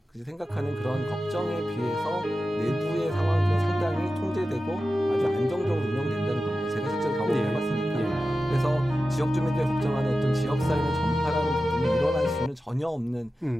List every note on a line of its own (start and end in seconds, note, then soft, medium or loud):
0.48 3.14 G#2 soft
0.48 1.76 G#4 medium
0.93 2.66 D#3 soft
1.37 1.79 G#3 soft
1.37 2.23 C4 soft
1.37 2.23 D#4 soft
1.80 2.22 G#3 soft
1.80 2.25 A#4 medium
2.23 3.14 G#3 soft
2.23 3.14 C4 soft
2.23 3.93 D#4 soft
2.23 3.10 G#4 medium
2.67 3.14 D#3 soft
3.11 5.66 G2 soft
3.11 3.96 F4 medium
3.53 5.19 G3 soft
3.92 4.35 A#3 soft
3.92 4.78 C#4 soft
3.92 4.79 D#4 soft
3.97 4.79 D#4 soft
4.37 4.78 A#3 soft
4.78 5.66 A#3 soft
4.78 5.66 C#4 soft
4.78 6.46 D#4 soft
4.78 5.61 G4 medium
5.21 5.65 G3 soft
5.62 8.12 G#2 soft
5.62 6.88 G#4 medium
6.05 7.68 D#3 soft
6.46 6.87 G#3 soft
6.46 7.28 C4 soft
6.46 7.29 D#4 soft
6.87 7.28 G#3 soft
6.87 7.29 A#4 medium
7.27 8.90 G#3 soft
7.27 8.90 C4 soft
7.27 8.91 D#4 soft
7.27 8.06 G#4 medium
7.70 8.12 D#3 soft
8.07 10.64 C2 soft
8.07 8.91 F4 medium
8.50 10.21 C3 soft
8.90 9.35 G#3 soft
8.90 9.80 C4 soft
8.90 9.82 D#4 soft
8.90 9.81 D#4 soft
9.36 9.80 G#3 soft
9.80 10.64 G#3 soft
9.80 11.41 C4 soft
9.80 10.64 D#4 soft
9.80 10.60 G#4 medium
10.22 10.63 C3 soft
10.60 12.46 E2 soft
10.60 11.85 A#4 medium
11.01 12.46 E3 soft
11.41 11.82 G3 soft
11.41 12.25 C4 soft
11.41 12.25 G4 soft
11.83 12.25 G3 soft
11.83 12.27 C5 medium
12.25 12.46 G3 soft
12.25 12.46 C4 soft
12.25 12.46 G4 soft
12.25 12.46 A#4 medium